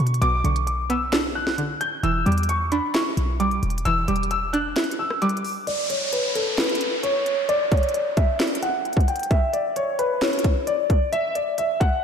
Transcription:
0.00 0.21 B2 loud
0.00 0.43 D3 medium
0.00 0.22 B3 loud
0.00 0.44 D4 medium
0.00 0.19 C#6 loud
0.07 closed hi-hat medium
0.14 closed hi-hat medium
0.22 0.43 B1 loud
0.22 1.35 B2 loud
0.22 0.43 D6 loud
0.22 closed hi-hat medium
0.44 1.77 B1 loud
0.44 1.57 D3 medium
0.44 0.66 C#6 medium
0.44 closed hi-hat medium
0.56 closed hi-hat medium
0.67 0.88 D6 medium
0.67 closed hi-hat medium
0.90 2.03 B3 loud
0.90 1.33 E6 medium
0.90 closed hi-hat medium
1.12 2.03 D4 medium
1.12 snare loud
1.12 clap loud
1.12 closed hi-hat medium
1.35 1.78 F#6 medium
1.47 snare medium
1.58 2.04 D3 medium
1.58 closed hi-hat medium
1.81 2.02 G6 medium
1.81 closed hi-hat medium
2.03 2.25 E1 loud
2.03 3.17 E3 loud
2.03 2.25 E6 medium
2.03 closed hi-hat medium
2.26 2.81 E2 loud
2.26 3.39 G3 medium
2.26 2.47 D6 medium
2.26 closed hi-hat soft
2.32 closed hi-hat medium
2.38 closed hi-hat medium
2.43 closed hi-hat medium
2.49 2.70 C#6 medium
2.49 closed hi-hat medium
2.72 3.85 D4 loud
2.72 2.93 B5 medium
2.72 closed hi-hat medium
2.94 4.08 E4 medium
2.94 3.37 C#6 medium
2.94 snare loud
2.94 clap loud
2.94 closed hi-hat medium
3.17 3.61 B1 loud
3.17 closed hi-hat medium
3.40 4.07 G3 medium
3.40 3.83 D6 medium
3.40 closed hi-hat medium
3.51 closed hi-hat soft
3.63 3.85 E1 loud
3.63 closed hi-hat soft
3.70 closed hi-hat medium
3.78 closed hi-hat medium
3.85 4.07 E1 loud
3.85 4.99 E3 loud
3.85 4.06 E6 loud
3.85 closed hi-hat medium
4.08 4.74 E1 loud
4.08 5.21 G3 medium
4.08 4.29 D6 medium
4.08 closed hi-hat medium
4.16 closed hi-hat medium
4.23 closed hi-hat soft
4.31 4.52 E6 medium
4.31 closed hi-hat medium
4.53 5.67 D4 loud
4.53 4.96 F#6 medium
4.53 closed hi-hat medium
4.76 5.67 E4 medium
4.76 snare loud
4.76 clap loud
4.76 closed hi-hat soft
4.84 closed hi-hat medium
4.91 closed hi-hat medium
4.99 5.20 E6 medium
5.10 cross-stick medium
5.22 5.67 G3 loud
5.22 5.65 D6 medium
5.22 closed hi-hat medium
5.29 closed hi-hat medium
5.37 closed hi-hat medium
5.45 open hi-hat medium
5.67 5.88 D5 loud
5.67 closed hi-hat medium
5.67 downlifter medium
5.90 6.11 C#5 medium
5.90 closed hi-hat medium
6.13 6.34 B4 medium
6.13 closed hi-hat medium
6.35 6.56 A4 medium
6.35 closed hi-hat medium
6.58 7.01 B4 medium
6.58 snare loud
6.58 clap medium
6.58 closed hi-hat soft
6.64 closed hi-hat medium
6.69 closed hi-hat medium
6.75 closed hi-hat medium
6.81 closed hi-hat medium
7.03 7.46 C#5 medium
7.03 closed hi-hat medium
7.26 closed hi-hat medium
7.49 7.70 D5 loud
7.49 closed hi-hat medium
7.72 7.93 C#5 medium
7.72 kick loud
7.72 closed hi-hat medium
7.77 closed hi-hat medium
7.83 closed hi-hat medium
7.89 closed hi-hat medium
7.94 8.15 D5 medium
7.94 closed hi-hat medium
8.17 8.60 E5 medium
8.17 kick loud
8.17 closed hi-hat medium
8.40 snare loud
8.40 clap medium
8.40 closed hi-hat soft
8.47 closed hi-hat medium
8.55 closed hi-hat medium
8.63 9.05 F#5 medium
8.63 closed hi-hat medium
8.85 closed hi-hat soft
8.93 kick medium
8.93 closed hi-hat soft
9.01 closed hi-hat medium
9.08 9.29 G5 medium
9.08 closed hi-hat medium
9.16 closed hi-hat medium
9.19 closed hi-hat soft
9.23 closed hi-hat medium
9.31 9.52 E5 medium
9.31 kick loud
9.31 closed hi-hat medium
9.53 9.75 D5 medium
9.53 closed hi-hat medium
9.76 9.97 C#5 medium
9.76 closed hi-hat medium
9.99 10.20 B4 medium
9.99 closed hi-hat medium
10.21 10.64 C#5 medium
10.21 snare loud
10.21 clap medium
10.21 closed hi-hat soft
10.27 closed hi-hat medium
10.33 closed hi-hat medium
10.39 closed hi-hat medium
10.44 kick loud
10.44 closed hi-hat medium
10.67 11.10 D5 medium
10.67 closed hi-hat medium
10.90 kick medium
10.90 closed hi-hat medium
11.12 11.34 E5 loud
11.12 closed hi-hat medium
11.35 11.56 D5 medium
11.35 closed hi-hat medium
11.58 11.79 E5 medium
11.58 closed hi-hat medium
11.80 12.03 F#5 medium
11.80 kick loud
11.80 closed hi-hat medium

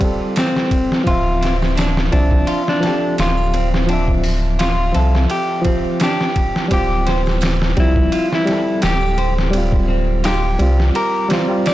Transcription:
0.00 1.09 G3 loud
0.00 0.02 C4 medium
0.00 1.03 C4 medium
0.00 1.09 F4 loud
0.00 kick medium
0.00 ride medium
0.05 1.05 A4 loud
0.36 1.01 C4 medium
0.36 snare loud
0.36 ride medium
0.36 tambourine medium
0.56 snare soft
0.71 kick medium
0.71 ride medium
0.92 snare medium
1.04 2.10 D1 medium
1.04 2.07 F3 loud
1.04 2.09 C4 medium
1.04 1.56 F4 medium
1.04 kick loud
1.04 ride medium
1.11 2.11 E5 loud
1.41 1.74 C4 medium
1.41 snare soft
1.41 ride medium
1.62 snare soft
1.62 triangle medium
1.76 1.98 D4 loud
1.76 snare loud
1.76 ride medium
1.76 tambourine medium
1.97 snare medium
2.12 2.44 C2 medium
2.12 2.79 F3 medium
2.12 2.80 C4 medium
2.12 2.61 D4 medium
2.12 2.80 E5 medium
2.12 kick loud
2.12 ride medium
2.31 kick loud
2.47 2.81 F4 loud
2.47 ride medium
2.68 3.15 D4 loud
2.68 snare medium
2.80 3.84 F3 medium
2.80 3.85 C4 medium
2.80 3.50 A4 medium
2.80 snare soft
2.80 ride medium
2.87 3.87 G4 loud
3.18 4.92 D1 loud
3.18 3.68 F4 medium
3.18 snare loud
3.18 ride medium
3.18 tambourine medium
3.37 triangle medium
3.54 3.86 C4 medium
3.54 ride medium
3.74 snare medium
3.87 4.90 F3 medium
3.87 4.91 C4 medium
3.87 4.10 D4 medium
3.87 ride medium
3.93 4.93 E5 loud
4.08 kick loud
4.24 open hi-hat medium
4.59 4.93 F4 medium
4.59 5.24 F4 medium
4.59 snare loud
4.59 ride medium
4.59 tambourine medium
4.92 5.27 C2 medium
4.92 5.60 F3 medium
4.92 5.61 C4 medium
4.92 5.62 A4 medium
4.92 5.62 E5 loud
4.92 ride medium
5.15 snare soft
5.30 5.63 G4 medium
5.30 ride medium
5.62 6.66 F3 medium
5.62 6.67 C4 medium
5.62 5.97 C4 medium
5.62 kick loud
5.62 ride medium
5.68 6.69 G4 medium
6.00 6.22 D4 loud
6.00 6.66 G4 medium
6.00 snare loud
6.00 ride medium
6.00 tambourine medium
6.21 snare soft
6.36 kick medium
6.36 ride medium
6.56 snare medium
6.68 7.74 D1 medium
6.68 7.72 G3 loud
6.68 7.74 C4 medium
6.68 7.05 G4 medium
6.68 kick loud
6.68 ride medium
6.74 7.75 F4 loud
6.74 7.21 G4 medium
7.07 7.74 C5 medium
7.07 snare soft
7.07 ride medium
7.26 snare soft
7.26 triangle medium
7.41 snare loud
7.41 ride medium
7.41 tambourine medium
7.62 snare medium
7.76 8.09 C2 medium
7.76 8.45 F3 loud
7.76 8.44 G3 medium
7.76 8.09 C4 medium
7.76 8.44 C4 medium
7.76 8.27 E4 loud
7.76 kick loud
7.76 ride medium
7.96 kick loud
8.12 8.34 F4 loud
8.12 ride medium
8.33 8.80 E4 loud
8.33 snare medium
8.45 9.49 G3 medium
8.45 9.50 C4 medium
8.45 snare soft
8.45 ride medium
8.52 9.52 A4 medium
8.82 10.57 D1 loud
8.82 9.17 G4 loud
8.82 9.33 G4 loud
8.82 snare loud
8.82 ride medium
8.82 tambourine medium
9.01 triangle medium
9.18 9.86 C5 medium
9.18 ride medium
9.38 snare medium
9.51 10.54 G3 loud
9.51 10.56 C4 medium
9.51 ride medium
9.58 10.58 F4 loud
9.72 kick loud
9.88 10.21 C4 medium
10.24 10.45 F4 loud
10.24 10.89 G4 medium
10.24 snare loud
10.24 ride medium
10.24 tambourine medium
10.59 10.91 C2 medium
10.59 11.26 G3 medium
10.59 11.27 C4 medium
10.59 11.28 F4 loud
10.59 ride medium
10.80 snare soft
10.95 11.29 G4 loud
10.95 11.28 A#4 medium
10.95 ride medium
11.29 11.44 G3 medium
11.29 11.64 C4 medium
11.29 11.45 C4 medium
11.29 11.46 F4 loud
11.29 snare loud
11.29 ride medium
11.48 11.62 G3 medium
11.48 11.63 C4 medium
11.48 11.64 F4 medium
11.66 11.73 D5 medium
11.66 snare loud
11.66 ride medium
11.66 tambourine medium

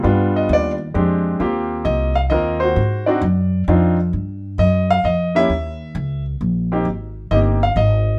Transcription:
0.03 0.49 G2 medium
0.03 0.74 G3 medium
0.03 0.74 B3 medium
0.03 0.74 D4 medium
0.03 0.75 F4 medium
0.36 0.50 D#5 medium
0.49 0.94 D#2 medium
0.53 0.71 D5 medium
0.94 1.39 F2 medium
0.94 1.40 G#3 medium
0.94 1.39 C4 medium
0.94 1.41 D4 medium
0.94 1.40 G4 medium
1.40 1.85 D#2 medium
1.40 2.10 A#3 medium
1.40 2.11 C4 medium
1.40 2.11 F4 medium
1.40 2.11 G4 medium
1.85 2.30 C2 loud
1.85 2.14 D#5 medium
2.15 2.20 F5 loud
2.30 2.75 D#2 medium
2.30 2.77 A#3 medium
2.30 2.77 C4 medium
2.30 2.77 F4 medium
2.30 2.77 A#4 medium
2.30 2.59 D#5 medium
2.60 3.07 F#4 medium
2.60 3.03 C5 medium
2.76 3.21 G#2 medium
3.06 3.21 C4 medium
3.06 3.21 D4 medium
3.06 3.22 D#4 medium
3.06 3.22 F#4 medium
3.06 3.63 D5 medium
3.21 3.66 F#2 loud
3.68 4.12 F2 medium
3.68 3.96 C4 medium
3.68 3.96 D4 medium
3.68 3.96 D#4 medium
3.68 3.96 F4 medium
4.13 4.58 G2 medium
4.58 5.03 F#2 medium
4.58 4.88 D#5 medium
4.91 5.05 F5 loud
5.04 5.48 F2 medium
5.04 5.36 D#5 medium
5.35 5.49 A#3 medium
5.35 5.49 C#4 medium
5.35 5.49 E4 medium
5.35 5.49 G4 medium
5.35 6.23 E5 loud
5.49 5.94 D#2 medium
5.95 6.39 C#2 loud
6.41 6.84 A#1 medium
6.72 6.85 A#3 medium
6.72 6.85 C4 medium
6.72 6.86 D#4 medium
6.72 6.86 G4 medium
6.85 7.30 G#1 medium
7.31 7.75 G1 medium
7.31 7.59 A#3 medium
7.31 7.60 C4 medium
7.31 7.60 D#4 soft
7.31 7.60 G4 medium
7.31 7.38 D#5 medium
7.63 7.78 F5 loud
7.76 8.18 G#1 medium
7.76 8.18 D#5 medium

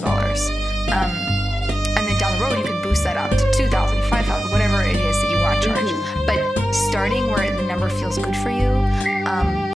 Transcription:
0.00 0.31 C5 medium
0.05 1.06 G1 medium
0.05 6.56 G2 medium
0.05 1.04 D5 medium
0.05 0.49 D5 medium
0.05 riq medium
0.47 0.90 D#5 loud
0.47 riq soft
0.88 1.02 F5 medium
0.88 0.96 F5 medium
0.88 riq medium
0.94 1.04 G5 medium
1.02 1.91 F5 medium
1.02 1.61 F5 loud
1.08 riq soft
1.27 1.94 G1 medium
1.27 riq soft
1.62 1.71 F5 medium
1.69 2.56 D#5 medium
1.69 2.52 D#5 loud
1.69 riq soft
1.90 riq soft
2.09 2.42 G1 medium
2.09 riq soft
2.50 2.64 D5 medium
2.50 2.58 D5 medium
2.50 riq medium
2.56 2.67 C5 medium
2.64 3.25 D5 medium
2.64 3.33 D5 medium
2.90 3.07 D2 medium
3.25 3.72 D5 medium
3.31 4.32 G1 medium
3.31 4.37 C5 medium
3.31 3.74 C5 loud
3.31 riq medium
3.72 4.19 D5 medium
3.72 4.16 D5 medium
3.72 riq soft
4.12 4.26 D#5 medium
4.12 4.94 D#5 loud
4.12 riq medium
4.20 4.34 D5 medium
4.28 5.00 D#5 medium
4.33 riq soft
4.53 5.20 G1 medium
4.53 riq soft
4.94 5.93 D5 medium
4.94 5.77 D5 loud
4.94 riq medium
5.14 riq soft
5.34 5.68 G1 medium
5.34 riq soft
5.75 6.59 C5 medium
5.75 6.35 C5 medium
5.75 riq medium
5.96 riq soft
6.16 6.32 D2 medium
6.36 7.41 C5 medium
6.56 7.57 G1 medium
6.56 9.73 G2 medium
6.56 7.70 A#4 medium
6.56 6.97 A#4 loud
6.56 riq medium
6.97 7.39 C5 medium
6.97 riq soft
7.37 8.35 D5 medium
7.37 7.60 D5 medium
7.37 riq medium
7.58 7.84 C5 medium
7.58 riq soft
7.78 8.45 G1 medium
7.78 riq soft
7.82 7.93 D5 medium
7.91 8.03 C5 medium
8.02 8.12 A#4 medium
8.10 8.22 C5 medium
8.17 9.73 G4 medium
8.17 riq soft
8.40 riq soft
8.59 8.93 G1 medium
8.59 riq soft
9.01 riq medium
9.41 9.58 D2 medium

